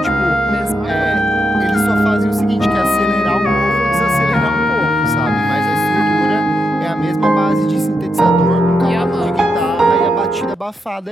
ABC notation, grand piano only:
X:1
M:3/4
L:1/16
Q:1/4=70
K:Ab
V:1 name="Grand piano"
z12 | z12 | z8 [cac']4 | [K:Fm] [Bb]6 [Aa]2 [Bb]4 |]
V:2 name="Grand piano" clef=bass
D,, B, A, A,, B, A, B, A, A,, A, B, A, | C,, C A, C, D,, B, F, D, E,, B, E, B,, | A,, C E, A, C E, C E, A, E, C E, | [K:Fm] [F,,,F,,] C, F, C A F2 C A F A C |]